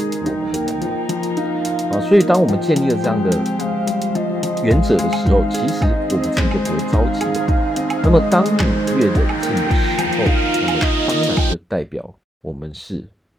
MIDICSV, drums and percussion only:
0, 0, Header, 1, 2, 480
1, 0, Start_track
1, 0, Tempo, 555556
1, 227, Time_signature, 4, 2, 24, 8
1, 9979, End_track
2, 0, Start_track
2, 0, Title_t, "Drums"
2, 106, Note_on_c, 9, 42, 40
2, 192, Note_off_c, 9, 42, 0
2, 225, Note_on_c, 9, 42, 30
2, 312, Note_off_c, 9, 42, 0
2, 467, Note_on_c, 9, 42, 69
2, 553, Note_off_c, 9, 42, 0
2, 586, Note_on_c, 9, 42, 44
2, 673, Note_off_c, 9, 42, 0
2, 705, Note_on_c, 9, 42, 27
2, 792, Note_off_c, 9, 42, 0
2, 944, Note_on_c, 9, 42, 74
2, 1031, Note_off_c, 9, 42, 0
2, 1065, Note_on_c, 9, 42, 40
2, 1152, Note_off_c, 9, 42, 0
2, 1183, Note_on_c, 9, 42, 28
2, 1269, Note_off_c, 9, 42, 0
2, 1425, Note_on_c, 9, 42, 72
2, 1511, Note_off_c, 9, 42, 0
2, 1545, Note_on_c, 9, 42, 40
2, 1632, Note_off_c, 9, 42, 0
2, 1666, Note_on_c, 9, 42, 30
2, 1752, Note_off_c, 9, 42, 0
2, 1905, Note_on_c, 9, 42, 68
2, 1992, Note_off_c, 9, 42, 0
2, 2026, Note_on_c, 9, 42, 38
2, 2112, Note_off_c, 9, 42, 0
2, 2147, Note_on_c, 9, 42, 30
2, 2234, Note_off_c, 9, 42, 0
2, 2386, Note_on_c, 9, 42, 69
2, 2473, Note_off_c, 9, 42, 0
2, 2507, Note_on_c, 9, 42, 42
2, 2594, Note_off_c, 9, 42, 0
2, 2626, Note_on_c, 9, 42, 28
2, 2713, Note_off_c, 9, 42, 0
2, 2868, Note_on_c, 9, 42, 74
2, 2954, Note_off_c, 9, 42, 0
2, 2987, Note_on_c, 9, 42, 39
2, 3074, Note_off_c, 9, 42, 0
2, 3108, Note_on_c, 9, 42, 29
2, 3194, Note_off_c, 9, 42, 0
2, 3348, Note_on_c, 9, 42, 69
2, 3434, Note_off_c, 9, 42, 0
2, 3470, Note_on_c, 9, 42, 38
2, 3556, Note_off_c, 9, 42, 0
2, 3588, Note_on_c, 9, 42, 30
2, 3674, Note_off_c, 9, 42, 0
2, 3828, Note_on_c, 9, 42, 71
2, 3915, Note_off_c, 9, 42, 0
2, 3949, Note_on_c, 9, 42, 39
2, 4035, Note_off_c, 9, 42, 0
2, 4065, Note_on_c, 9, 36, 91
2, 4070, Note_on_c, 9, 42, 32
2, 4152, Note_off_c, 9, 36, 0
2, 4156, Note_off_c, 9, 42, 0
2, 4310, Note_on_c, 9, 42, 68
2, 4396, Note_off_c, 9, 42, 0
2, 4430, Note_on_c, 9, 42, 43
2, 4430, Note_on_c, 9, 77, 64
2, 4517, Note_off_c, 9, 42, 0
2, 4517, Note_off_c, 9, 77, 0
2, 4546, Note_on_c, 9, 36, 100
2, 4550, Note_on_c, 9, 42, 27
2, 4632, Note_off_c, 9, 36, 0
2, 4636, Note_off_c, 9, 42, 0
2, 4791, Note_on_c, 9, 42, 73
2, 4877, Note_off_c, 9, 42, 0
2, 4910, Note_on_c, 9, 42, 38
2, 4997, Note_off_c, 9, 42, 0
2, 5025, Note_on_c, 9, 36, 105
2, 5029, Note_on_c, 9, 42, 30
2, 5029, Note_on_c, 9, 77, 58
2, 5112, Note_off_c, 9, 36, 0
2, 5116, Note_off_c, 9, 42, 0
2, 5116, Note_off_c, 9, 77, 0
2, 5270, Note_on_c, 9, 42, 71
2, 5356, Note_off_c, 9, 42, 0
2, 5388, Note_on_c, 9, 42, 41
2, 5474, Note_off_c, 9, 42, 0
2, 5506, Note_on_c, 9, 36, 99
2, 5508, Note_on_c, 9, 39, 66
2, 5508, Note_on_c, 9, 42, 31
2, 5592, Note_off_c, 9, 36, 0
2, 5594, Note_off_c, 9, 39, 0
2, 5594, Note_off_c, 9, 42, 0
2, 5627, Note_on_c, 9, 77, 61
2, 5714, Note_off_c, 9, 77, 0
2, 5749, Note_on_c, 9, 42, 66
2, 5835, Note_off_c, 9, 42, 0
2, 5868, Note_on_c, 9, 42, 41
2, 5955, Note_off_c, 9, 42, 0
2, 5985, Note_on_c, 9, 36, 95
2, 5990, Note_on_c, 9, 42, 28
2, 6072, Note_off_c, 9, 36, 0
2, 6076, Note_off_c, 9, 42, 0
2, 6228, Note_on_c, 9, 42, 69
2, 6228, Note_on_c, 9, 77, 62
2, 6315, Note_off_c, 9, 42, 0
2, 6315, Note_off_c, 9, 77, 0
2, 6347, Note_on_c, 9, 42, 44
2, 6433, Note_off_c, 9, 42, 0
2, 6464, Note_on_c, 9, 36, 96
2, 6468, Note_on_c, 9, 42, 29
2, 6551, Note_off_c, 9, 36, 0
2, 6554, Note_off_c, 9, 42, 0
2, 6707, Note_on_c, 9, 42, 71
2, 6794, Note_off_c, 9, 42, 0
2, 6827, Note_on_c, 9, 42, 37
2, 6827, Note_on_c, 9, 77, 60
2, 6914, Note_off_c, 9, 42, 0
2, 6914, Note_off_c, 9, 77, 0
2, 6944, Note_on_c, 9, 36, 97
2, 6946, Note_on_c, 9, 42, 28
2, 7031, Note_off_c, 9, 36, 0
2, 7033, Note_off_c, 9, 42, 0
2, 7186, Note_on_c, 9, 42, 68
2, 7272, Note_off_c, 9, 42, 0
2, 7307, Note_on_c, 9, 42, 39
2, 7393, Note_off_c, 9, 42, 0
2, 7425, Note_on_c, 9, 36, 96
2, 7425, Note_on_c, 9, 39, 68
2, 7425, Note_on_c, 9, 42, 29
2, 7425, Note_on_c, 9, 77, 64
2, 7511, Note_off_c, 9, 36, 0
2, 7512, Note_off_c, 9, 39, 0
2, 7512, Note_off_c, 9, 42, 0
2, 7512, Note_off_c, 9, 77, 0
2, 7667, Note_on_c, 9, 42, 68
2, 7753, Note_off_c, 9, 42, 0
2, 7788, Note_on_c, 9, 42, 42
2, 7874, Note_off_c, 9, 42, 0
2, 7905, Note_on_c, 9, 36, 95
2, 7907, Note_on_c, 9, 42, 31
2, 7991, Note_off_c, 9, 36, 0
2, 7994, Note_off_c, 9, 42, 0
2, 8028, Note_on_c, 9, 77, 67
2, 8115, Note_off_c, 9, 77, 0
2, 8149, Note_on_c, 9, 42, 71
2, 8235, Note_off_c, 9, 42, 0
2, 8268, Note_on_c, 9, 42, 42
2, 8355, Note_off_c, 9, 42, 0
2, 8385, Note_on_c, 9, 36, 97
2, 8390, Note_on_c, 9, 42, 27
2, 8472, Note_off_c, 9, 36, 0
2, 8476, Note_off_c, 9, 42, 0
2, 8628, Note_on_c, 9, 42, 69
2, 8628, Note_on_c, 9, 77, 70
2, 8715, Note_off_c, 9, 42, 0
2, 8715, Note_off_c, 9, 77, 0
2, 8749, Note_on_c, 9, 42, 35
2, 8836, Note_off_c, 9, 42, 0
2, 8865, Note_on_c, 9, 36, 101
2, 8868, Note_on_c, 9, 42, 28
2, 8951, Note_off_c, 9, 36, 0
2, 8954, Note_off_c, 9, 42, 0
2, 9108, Note_on_c, 9, 42, 71
2, 9194, Note_off_c, 9, 42, 0
2, 9228, Note_on_c, 9, 42, 37
2, 9228, Note_on_c, 9, 77, 60
2, 9314, Note_off_c, 9, 42, 0
2, 9314, Note_off_c, 9, 77, 0
2, 9344, Note_on_c, 9, 36, 95
2, 9347, Note_on_c, 9, 39, 71
2, 9347, Note_on_c, 9, 42, 32
2, 9431, Note_off_c, 9, 36, 0
2, 9433, Note_off_c, 9, 39, 0
2, 9433, Note_off_c, 9, 42, 0
2, 9586, Note_on_c, 9, 42, 69
2, 9672, Note_off_c, 9, 42, 0
2, 9706, Note_on_c, 9, 42, 41
2, 9793, Note_off_c, 9, 42, 0
2, 9825, Note_on_c, 9, 36, 94
2, 9825, Note_on_c, 9, 42, 29
2, 9825, Note_on_c, 9, 77, 72
2, 9911, Note_off_c, 9, 36, 0
2, 9911, Note_off_c, 9, 42, 0
2, 9911, Note_off_c, 9, 77, 0
2, 9979, End_track
0, 0, End_of_file